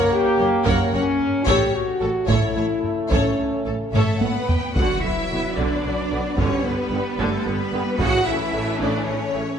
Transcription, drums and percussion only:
0.66 taiko
1.20 taiko low-mid
1.47 taiko
2.29 taiko
2.84 taiko low-mid
3.11 taiko
3.94 taiko low-mid
4.21 taiko high
4.49 taiko low
4.76 taiko
6.38 taiko
7.99 taiko

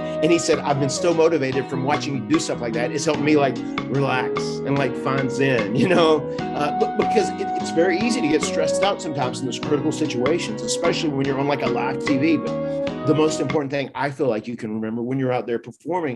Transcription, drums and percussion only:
0.32 closed hi-hat
0.53 kick, cross-stick
0.71 closed hi-hat
1.11 closed hi-hat
1.52 kick, closed hi-hat
1.93 cross-stick, closed hi-hat
2.33 cross-stick, closed hi-hat
2.73 closed hi-hat
3.14 kick, closed hi-hat
3.56 closed hi-hat
3.78 kick, cross-stick
3.94 closed hi-hat
4.36 cross-stick, closed hi-hat
4.76 kick, closed hi-hat
5.18 cross-stick, closed hi-hat
5.58 cross-stick, closed hi-hat
5.98 closed hi-hat
6.39 kick, closed hi-hat
6.80 closed hi-hat
7.02 kick, cross-stick
7.19 closed hi-hat
7.60 closed hi-hat
8.00 kick, closed hi-hat
8.42 cross-stick, closed hi-hat
8.82 cross-stick, closed hi-hat
9.22 closed hi-hat
9.63 kick, closed hi-hat
10.05 closed hi-hat
10.26 kick, cross-stick
10.43 closed hi-hat
10.84 cross-stick, closed hi-hat
11.25 kick, closed hi-hat
11.66 cross-stick, closed hi-hat
12.07 cross-stick, closed hi-hat
12.47 closed hi-hat
12.87 kick, closed hi-hat
13.29 closed hi-hat
13.50 kick, cross-stick

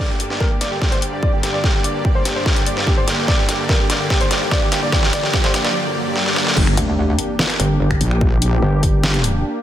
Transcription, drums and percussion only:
0.20 closed hi-hat
0.30 snare
0.40 kick
0.61 snare, closed hi-hat
0.82 kick, snare
0.92 closed hi-hat
1.02 closed hi-hat
1.23 kick
1.43 snare, closed hi-hat
1.64 kick, snare
1.84 closed hi-hat
2.05 kick
2.25 snare, closed hi-hat
2.46 kick, snare
2.56 closed hi-hat
2.66 closed hi-hat
2.77 snare
2.87 kick
3.08 snare, closed hi-hat
3.28 kick, snare
3.49 snare, closed hi-hat
3.69 kick, snare
3.90 snare, closed hi-hat
4.10 kick, snare
4.21 closed hi-hat
4.31 snare, closed hi-hat
4.51 kick, snare
4.72 snare, closed hi-hat
4.92 kick, snare
5.03 snare
5.13 snare, closed hi-hat
5.23 snare
5.33 kick, snare
5.44 snare
5.54 snare, closed hi-hat
5.65 snare
6.16 snare
6.26 snare
6.36 snare
6.47 snare
6.57 kick, crash
6.67 finger snap
6.77 closed hi-hat
7.19 closed hi-hat
7.39 snare
7.50 finger snap, closed hi-hat
7.60 closed hi-hat
7.91 finger snap, kick
8.01 closed hi-hat
8.11 finger snap
8.21 kick
8.42 closed hi-hat
8.83 kick, closed hi-hat
9.04 snare
9.14 finger snap, closed hi-hat
9.24 closed hi-hat

